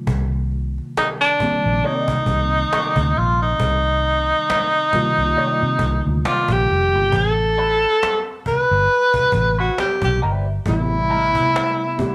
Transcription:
0.07 0.78 C2 loud
0.07 cajon bass loud
0.31 cajon slap soft
0.51 cajon slap soft
0.78 cajon slap soft
0.97 1.08 D#4 medium
0.97 cajon slap loud
0.97 cajon slap medium
1.21 1.87 D4 medium
1.40 2.64 C3 medium
1.40 2.64 D#3 medium
1.40 2.65 G3 medium
1.40 2.65 A#3 medium
1.40 2.65 C4 medium
1.40 muted fingered electric bass stroke soft
1.40 cajon bass medium
1.64 1.81 A#1 medium
1.64 cajon slap soft
1.84 2.07 A#3 medium
1.84 2.07 D#4 medium
1.84 3.19 D#4 loud
1.84 2.07 G4 medium
1.84 2.08 D5 medium
1.84 cajon slap soft
2.08 cajon bass loud
2.26 2.63 C2 medium
2.26 cajon bass medium
2.53 cajon slap soft
2.73 2.95 A#3 medium
2.73 2.96 D#4 medium
2.73 2.96 G4 medium
2.73 2.96 D5 medium
2.73 cajon slap loud
2.73 cajon slap medium
2.96 3.12 D2 medium
2.96 cajon bass medium
3.16 3.53 A#1 medium
3.16 3.41 F4 loud
3.16 cajon slap soft
3.40 6.22 D#4 loud
3.40 cajon slap soft
3.60 4.31 C2 medium
3.60 cajon bass loud
3.83 cajon slap soft
4.04 cajon slap soft
4.30 cajon slap soft
4.50 cajon slap loud
4.50 cajon slap medium
4.73 cajon slap soft
4.93 6.17 C3 medium
4.93 6.17 D#3 medium
4.93 6.18 G3 medium
4.93 6.18 A#3 medium
4.93 6.18 F4 medium
4.93 muted fingered electric bass stroke soft
4.93 cajon bass medium
5.16 5.34 C2 medium
5.16 cajon slap soft
5.37 5.60 A#3 medium
5.37 5.60 D#4 medium
5.37 5.60 G4 medium
5.37 5.60 D5 medium
5.37 cajon slap soft
5.61 5.78 C3 medium
5.61 cajon slap soft
5.79 6.00 C2 medium
5.79 cajon bass medium
6.06 6.22 D2 medium
6.06 cajon slap soft
6.25 6.48 A#3 medium
6.25 6.48 D#4 medium
6.25 6.53 F4 medium
6.25 6.48 G4 medium
6.25 6.49 D5 medium
6.25 cajon slap loud
6.25 cajon slap medium
6.48 6.65 A#1 medium
6.48 7.17 G4 medium
6.48 cajon bass medium
6.68 6.95 F1 medium
6.68 cajon slap soft
6.95 7.10 G1 medium
7.12 7.84 A1 loud
7.12 8.30 A4 loud
7.12 cajon bass medium
7.36 cajon slap soft
7.56 7.98 G3 medium
7.56 7.99 C4 medium
7.56 7.99 E4 medium
7.56 7.99 B4 medium
7.56 cajon slap soft
7.84 cajon slap soft
8.03 cajon slap loud
8.03 cajon slap medium
8.46 9.55 B4 loud
8.46 muted fingered electric bass stroke soft
8.46 cajon bass medium
8.69 8.87 G1 medium
8.69 cajon slap soft
8.91 cajon slap soft
9.14 cajon bass medium
9.32 9.69 A1 medium
9.32 cajon bass medium
9.59 9.74 G3 soft
9.59 9.74 C4 medium
9.59 9.73 E4 medium
9.59 9.77 F#4 medium
9.59 9.73 B4 medium
9.59 cajon slap soft
9.78 10.01 G4 medium
9.78 muted clean electric guitar stroke soft
9.78 cajon slap loud
9.78 cajon slap medium
10.02 10.18 B1 loud
10.02 10.20 G4 medium
10.02 cajon bass medium
10.22 10.58 G1 medium
10.22 10.45 G3 medium
10.22 10.45 C4 medium
10.22 10.45 E4 medium
10.22 10.46 B4 medium
10.22 cajon slap soft
10.46 cajon slap soft
10.66 11.37 A1 medium
10.66 10.98 C3 medium
10.66 10.99 G3 medium
10.66 10.99 A3 medium
10.66 10.99 B3 medium
10.66 12.14 E4 loud
10.66 10.99 E4 medium
10.66 cajon bass medium
10.89 cajon slap soft
11.10 11.27 F#3 medium
11.10 11.28 B3 medium
11.10 11.28 D#4 medium
11.10 11.28 A#4 medium
11.10 cajon slap soft
11.27 11.51 G3 medium
11.27 11.51 C4 medium
11.27 11.51 E4 medium
11.27 11.51 B4 medium
11.35 cajon bass medium
11.56 cajon slap loud
11.56 cajon slap medium
11.98 12.14 C3 medium
11.98 12.14 G3 medium
11.98 12.14 A3 medium
11.98 12.14 B3 medium
11.98 12.14 G4 medium
11.98 muted fingered electric bass stroke soft
11.98 cajon bass medium

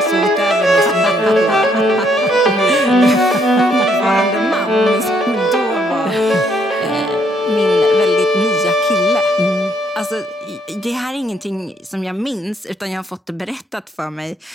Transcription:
0.00 0.10 D5 medium
0.09 0.23 E4 medium
0.23 0.37 G#4 medium
0.37 0.50 D5 medium
0.50 0.64 E5 medium
0.64 0.77 C#5 medium
0.77 0.91 G#4 medium
0.93 1.06 E5 medium
1.06 1.20 D5 medium
1.20 1.34 A3 medium
1.36 1.50 C#5 medium
1.50 1.63 G4 medium
1.63 1.77 C#5 medium
1.75 1.89 A3 medium
1.90 2.04 G4 medium
2.02 2.17 C#5 medium
2.17 2.31 D5 medium
2.32 2.45 B4 medium
2.46 2.59 G4 medium
2.59 2.72 D5 medium
2.73 2.87 C#5 medium
2.87 3.01 B3 medium
3.02 3.16 D5 medium
3.16 3.30 F#4 medium
3.31 3.44 D5 medium
3.44 3.58 B3 medium
3.59 3.73 F#4 medium
3.72 3.87 D5 medium
3.87 4.03 E5 medium
4.02 4.18 G3 medium
4.18 4.35 D5 medium
4.35 4.51 E4 medium
4.52 4.69 D5 medium
4.68 4.85 A3 medium
4.86 5.03 D5 soft
5.03 5.19 F#4 soft
5.21 5.37 D5 medium
5.36 5.53 B4 medium
5.54 5.71 G4 medium
5.72 5.90 E4 soft
5.91 6.09 C#4 soft
6.10 6.28 A3 medium
6.30 6.49 C#5 medium
6.50 6.69 G4 soft
6.70 6.89 C#5 soft
6.89 7.11 D4 medium
7.11 8.66 A4 medium
7.11 10.93 D5 medium

